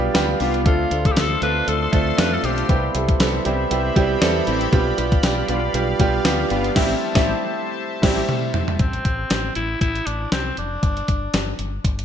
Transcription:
Already playing: grand piano G3 B3 D4 F4 G4, analog synth pad G4 D5 F5 B5
0.14 fingered electric bass D2, grand piano G3 B3 D4 F4 G4, analog polysynth B3 D4 F4, snare, closed hi-hat, tambourine
0.39 fingered electric bass C2, grand piano G3 B3 D4 F4 G4, analog polysynth B3 D4 F4, open hi-hat
0.54 closed hi-hat
0.65 fingered electric bass D2, grand piano A3 C4 D4 F4 A4, tenor saxophone F4, analog synth pad A4 C6, kick, closed hi-hat
0.90 fingered electric bass D2, grand piano A3 C4 D4 F4 A4, closed hi-hat
1.05 tenor saxophone A4, kick, closed hi-hat
1.12 grand piano A3 C4, tenor saxophone G4
1.16 fingered electric bass D2, grand piano D4 F4 A4, tenor saxophone A4, snare, closed hi-hat, tambourine
1.41 fingered electric bass D2, grand piano A3 C4 D4 F4 A4, analog polysynth C4 D4 F4, tenor saxophone B4, closed hi-hat
1.67 fingered electric bass D2, grand piano A3 C4 D4 F4 A4, tenor saxophone A4, closed hi-hat
1.82 tenor saxophone A4
1.92 fingered electric bass D2, grand piano A3 C4 D4 F4 A4, tenor saxophone A4, kick, closed hi-hat
2.17 fingered electric bass F2, grand piano A3 C4 D4 F4 A4, analog polysynth C4 D4 F4, tenor saxophone B4, snare, closed hi-hat, tambourine
2.34 tenor saxophone A4
2.43 fingered electric bass B1, grand piano A3 C4 D4 F4 C5, analog polysynth C4 D4 F4, tenor saxophone G4, closed hi-hat
2.58 closed hi-hat
2.68 fingered electric bass C2, grand piano G3 B3 C4 E4 G4, analog synth pad G4 C5 E5 B5, kick, closed hi-hat
2.94 fingered electric bass C2, grand piano G3 B3 C4 E4 A4, closed hi-hat
3.09 kick, closed hi-hat
3.20 fingered electric bass C2, grand piano G3 B3 C4 E4 A4, snare, closed hi-hat, tambourine
3.45 fingered electric bass C2, grand piano G3 B3 C4 E4 G4, analog polysynth C4 E4 G4, closed hi-hat
3.70 fingered electric bass C2, grand piano G3 B3 C4 E4 G4, closed hi-hat
3.96 fingered electric bass C2, grand piano G3 B3 C4 E4 G4, kick, closed hi-hat
4.21 fingered electric bass E2, grand piano G3 B3 C4 E4 A4, analog polysynth C4 E4 G4, snare, closed hi-hat, tambourine
4.46 fingered electric bass A1, grand piano G3 B3 C4 E4 G4, analog polysynth C4 E4 G4, closed hi-hat
4.61 closed hi-hat
4.72 fingered electric bass B1, grand piano G3 B3 D4 F4 G4, analog synth pad D5 F5, kick, closed hi-hat
4.97 fingered electric bass B1, grand piano G3 B3 D4 F4 G4, closed hi-hat
5.12 kick, closed hi-hat
5.23 fingered electric bass B1, grand piano G3 B3 D4 F4 G4, snare, closed hi-hat, tambourine
5.48 fingered electric bass B1, grand piano G3 B3 D4 F4 G4, analog polysynth B3 D4 F4, closed hi-hat
5.74 fingered electric bass B1, grand piano G3 B3 D4 F4 G4, closed hi-hat
5.99 fingered electric bass B1, grand piano G3 B3 D4 F4 G4, kick, closed hi-hat
6.25 fingered electric bass D2, grand piano G3 B3 D4 F4 G4, analog polysynth B3 D4 F4, snare, closed hi-hat, tambourine
6.50 fingered electric bass G1, grand piano G3 B3 D4 F4 G4, analog polysynth B3 D4 F4, closed hi-hat
6.64 closed hi-hat
6.75 fingered electric bass A1, grand piano G3 A3 C4 E4 G4, analog polysynth C4 E4 G4, analog synth pad C5 E5 A5, kick, snare, crash
7.15 fingered electric bass A1, grand piano G3 A3 C4 E4 G4, analog polysynth C4 E4 G4, kick, snare
8.02 fingered electric bass A1, grand piano G3 A3 C4 E4 G4, analog polysynth C4 E4 G4, kick, snare, crash
8.29 mid tom
8.54 floor tom
8.68 floor tom
8.79 fingered electric bass A1, tenor saxophone C4, kick, closed hi-hat
8.93 closed hi-hat
9.05 fingered electric bass A1, kick, closed hi-hat
9.30 fingered electric bass A1, snare, closed hi-hat
9.55 fingered electric bass A1, tenor saxophone E4, closed hi-hat
9.81 fingered electric bass A1, tenor saxophone E4, kick, closed hi-hat
9.95 closed hi-hat
10.07 fingered electric bass A1, tenor saxophone D4, closed hi-hat
10.32 fingered electric bass C2, tenor saxophone C4, snare, closed hi-hat
10.57 fingered electric bass F1, tenor saxophone D4, closed hi-hat
10.83 fingered electric bass G1, kick, closed hi-hat
10.97 closed hi-hat
11.08 fingered electric bass G1, kick, closed hi-hat
11.34 fingered electric bass G1, snare, closed hi-hat
11.59 fingered electric bass G1, closed hi-hat
11.85 fingered electric bass G1, kick, closed hi-hat
11.99 closed hi-hat

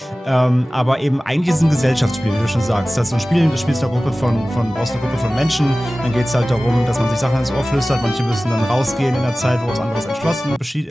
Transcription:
Already playing: bassoon G3, lute D4, viola section G4, violin section B4 E5
0.09 cello section F#3, lute F#3
0.37 cello section E3, lute E3
0.64 cello section D3, lute D3 A3 D4, viola section F#4, violin section A4 D5
0.93 cello section E3, lute E3
1.21 lute C3, cello section C3
1.48 double bass section G1, lute G2 B3 D4, cello section G2, bassoon B3, viola section B3, violin section B4 B5
1.61 bassoon G3, violin section G4 G5
1.74 bassoon A3, viola section B3, violin section A4 A5
1.88 bassoon B3, violin section B4 B5
2.01 viola section B3, bassoon C4, violin section C5 C6
2.29 double bass section F#1, cello section F#2, lute F#2 A3 C4 D4, viola section C4, bassoon D4, violin section D5 D6
2.56 bassoon C4, viola section C4, violin section C5 C6
2.70 bassoon B3, violin section B4 B5
2.85 bassoon A3, viola section C4, violin section A4 A5
3.12 double bass section G1, cello section G2, lute G2, bassoon G3, viola section B3, violin section G4 G5
3.39 bassoon F#3, viola section B3, violin section F#4 F#5
3.67 bassoon E3, viola section B3, violin section E4 E5
3.94 double bass section G1, cello section G2, lute G2 B3 D4, bassoon F#3, viola section B3, violin section F#4 F#5
4.22 bassoon G3, viola section B3, violin section G4 G5
4.36 bassoon A3, violin section A4 A5
4.49 bassoon B3, viola section B3, violin section B4 B5
4.76 double bass section C2, cello section C3, lute C3 C4, viola section C4, bassoon E4, violin section E5 E6
4.80 lute E4
4.89 bassoon C4, violin section C5 C6
5.03 viola section C4, bassoon D4, violin section D5 D6
5.16 bassoon E4, violin section E5 E6
5.30 viola section C4, bassoon F#4, violin section F#5 F#6
5.58 double bass section B1, cello section B2, lute B2 D4 F4, viola section F4, bassoon G4, violin section G5 G6
5.86 bassoon F4, viola section F4, violin section F5 F6
5.99 bassoon E4, violin section E5 E6
6.13 bassoon D4, viola section F4, violin section D5 D6
6.41 double bass section C2, cello section C3, lute C3, bassoon C4, viola section E4, violin section C5 C6
6.68 bassoon B3, viola section E4, violin section B4 B5
6.95 bassoon D4, viola section E4, violin section D5 D6
7.22 double bass section C2, cello section C3, lute C3 C4 E4, bassoon C4, viola section E4, violin section C5 C6
7.49 bassoon D4, viola section E4, violin section D5 D6
7.62 bassoon E4, violin section E5 E6
7.76 viola section E4, bassoon F#4, violin section F#5 F#6
8.04 double bass section G1, cello section G2, lute G2, viola section E4, bassoon G4, violin section G5 G6
8.31 double bass section G1, cello section G2, lute G2, viola section E4, bassoon F#4, violin section F#5 F#6
8.45 bassoon E4, violin section E5 E6
8.57 double bass section G1, cello section G2, lute G2, bassoon D4, viola section E4, violin section D5 D6
8.85 double bass section G1, cello section G2, lute G2 B3 E4, bassoon C#4, viola section E4, violin section C#5 C#6
8.99 bassoon B3, violin section B4 B5
9.12 double bass section G1, cello section G2, lute G2, bassoon C#4, viola section E4, violin section C#5 C#6
9.26 bassoon D4, violin section D5 D6
9.40 double bass section G1, cello section G2, lute G2, viola section E4, bassoon E4, violin section E5 E6
9.66 double bass section A1, cello section A2, lute A2 E4, bassoon C#4, viola section G4, violin section C#5 C#6
9.93 double bass section A1, cello section A2, lute A2, bassoon D4, viola section G4, violin section D5 D6
10.08 bassoon C#4, violin section C#5 C#6
10.21 double bass section A1, cello section A2, lute A2, bassoon D4, viola section G4, violin section D5 D6
10.48 double bass section A#1, cello section A#2, lute A#2 E4 F#4, bassoon C#4, viola section F#4, violin section C#5 C#6

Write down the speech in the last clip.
Ähm, aber eben eigentlich ist es ein Gesellschaftsspiel, wie du schon sagst. Es ist halt so ein Spiel, da spielst eine Gruppe von, von brauchst eine Gruppe von Menschen. Dann geht es halt darum, dass man sich Sachen ins Ohr flüstert. Manche müssen dann rausgehen in der Zeit, wo was anderes entschlossen geschieht.